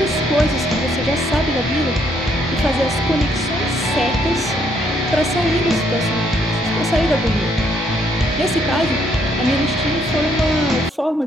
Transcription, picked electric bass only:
0.09 0.29 D#1 medium
0.40 0.61 E1 medium
0.72 0.92 E1 medium
1.03 1.23 E1 loud
1.33 1.54 E1 medium
1.64 1.85 E1 medium
1.97 2.17 E1 medium
2.28 2.48 E1 medium
2.59 2.79 E1 medium
2.90 3.10 C1 medium
3.21 3.42 B0 medium
3.52 3.72 B0 loud
3.83 4.04 B0 medium
4.15 4.35 B0 loud
4.46 4.66 B0 medium
4.78 4.98 B0 medium
5.08 5.29 B0 medium
5.39 5.60 G#1 medium
5.69 5.90 A1 medium
6.01 6.22 A1 medium
6.34 6.54 A1 medium
6.63 6.84 A1 medium
6.96 7.16 A1 medium
7.27 7.47 A1 medium
7.58 7.78 A1 medium
7.89 8.20 A1 medium
8.20 8.41 B0 medium
8.51 8.72 B0 loud
8.83 9.03 B0 medium
9.14 9.34 B0 medium
9.45 9.65 B0 medium
9.76 9.96 B0 loud
10.06 10.27 B0 loud
10.39 10.59 E1 medium
10.69 10.89 E1 loud

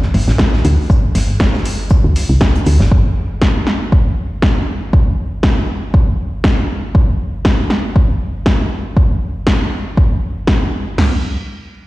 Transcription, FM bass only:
0.14 0.25 G1 loud
0.28 0.61 A1 medium
0.65 0.76 D2 loud
1.15 1.75 G1 medium
2.04 2.14 D2 medium
2.29 2.39 C2 medium
2.66 2.77 D2 medium
2.80 2.90 G1 medium

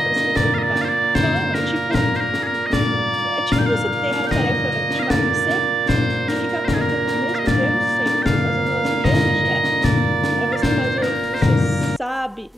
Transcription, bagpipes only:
0.00 11.96 A#2 medium
0.00 11.96 A#3 medium
0.00 0.36 D#5 loud
0.36 0.54 D5 loud
0.54 0.58 F5 medium
0.58 0.63 D#5 medium
0.63 0.81 D5 loud
0.81 0.89 C5 medium
0.81 0.85 F5 medium
0.89 1.15 D5 loud
1.15 1.54 C5 medium
1.54 1.91 A#4 medium
1.91 2.16 A#4 medium
1.91 1.95 C5 medium
2.16 2.20 C5 medium
2.20 2.43 A#4 medium
2.43 2.47 G#4 medium
2.43 2.66 A#4 medium
2.66 2.73 D#5 medium
2.73 3.52 D5 loud
3.52 3.59 F5 loud
3.59 3.66 G5 medium
3.66 4.27 F5 medium
4.27 4.31 G5 loud
4.31 5.00 D#5 loud
5.00 5.10 D#5 medium
5.00 5.03 F5 medium
5.10 5.88 D5 loud
5.88 6.28 C5 medium
6.28 6.65 A#4 medium
6.65 6.74 A#4 medium
6.65 6.68 C5 medium
6.74 6.81 G#4 medium
6.81 7.35 A#4 medium
7.35 7.39 F5 medium
7.39 7.47 D#5 medium
7.47 8.22 D5 loud
8.22 9.04 F5 medium
8.22 8.26 G5 medium
9.04 9.84 D#5 loud
9.84 10.52 D5 medium
10.52 10.62 D5 medium
10.52 10.56 F5 medium
10.62 10.98 C5 medium
10.98 11.02 D5 medium
11.02 11.34 A#4 medium
11.34 11.42 C5 medium
11.42 11.96 A#4 medium

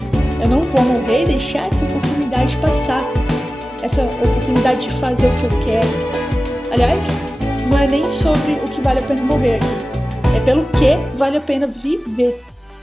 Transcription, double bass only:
0.14 1.68 D2 loud
1.72 2.09 F#2 medium
2.35 2.83 B1 loud
4.25 4.48 A1 loud
4.88 5.01 B1 medium
5.19 6.73 E2 loud
6.77 7.15 E2 loud
7.41 7.88 A1 medium
9.30 9.54 G1 loud
9.93 10.07 B1 loud
10.25 10.44 B1 loud
10.74 11.03 B1 loud

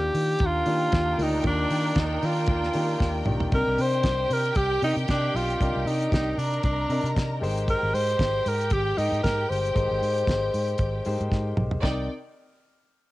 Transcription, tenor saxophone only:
0.00 0.47 G4 loud
0.46 1.24 F4 loud
1.22 1.46 D#4 medium
1.47 2.01 D4 medium
1.99 2.27 D#4 medium
2.25 3.28 F4 medium
3.54 3.82 A#4 loud
3.81 4.34 C5 loud
4.33 4.58 A#4 loud
4.56 4.82 G4 loud
4.84 4.95 D#4 loud
5.10 5.37 D4 loud
5.36 5.88 F4 medium
5.87 6.12 D#4 medium
6.14 6.40 D#4 medium
6.39 6.64 D4 medium
6.64 7.12 D4 medium
7.70 7.96 A#4 loud
7.94 8.50 C5 loud
8.48 8.74 A#4 loud
8.72 8.99 G4 loud
8.98 9.22 D#4 medium
9.23 9.51 A#4 loud
9.49 11.31 C5 loud

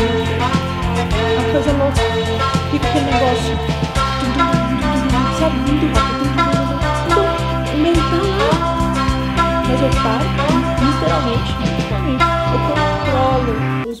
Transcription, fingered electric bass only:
0.00 0.19 F1 medium
0.24 0.48 F1 medium
0.52 0.76 F1 medium
0.82 1.05 F1 medium
1.11 1.34 F1 medium
1.36 1.61 F1 medium
1.68 2.14 F1 medium
2.23 2.47 F1 medium
2.53 2.76 F1 medium
2.82 3.05 F1 medium
3.11 3.34 F1 medium
3.39 3.85 D2 medium
3.96 4.19 C2 medium
4.25 4.48 C2 medium
4.53 4.76 C2 medium
4.81 5.04 C2 medium
5.10 5.33 C2 medium
5.37 5.61 C2 medium
5.67 6.13 C2 medium
6.24 6.47 C2 medium
6.53 6.75 C2 medium
6.81 7.04 C2 medium
7.08 7.32 C2 medium
7.38 7.84 C2 medium
7.94 8.17 C2 medium
8.23 8.46 C2 medium
8.52 8.75 C2 medium
8.80 9.03 C2 medium
9.08 9.31 C2 medium
9.35 9.59 C2 medium
9.65 10.11 C2 medium
10.20 10.43 C2 medium
10.49 10.72 C2 medium
10.78 11.01 C2 medium
11.07 11.30 C2 medium
11.35 11.81 C2 medium
11.91 12.10 C2 medium
12.18 12.38 C2 medium
12.46 12.66 C2 medium
12.75 12.95 A#1 medium
13.03 13.23 G1 medium
13.31 13.51 C2 medium
13.58 13.79 C3 medium

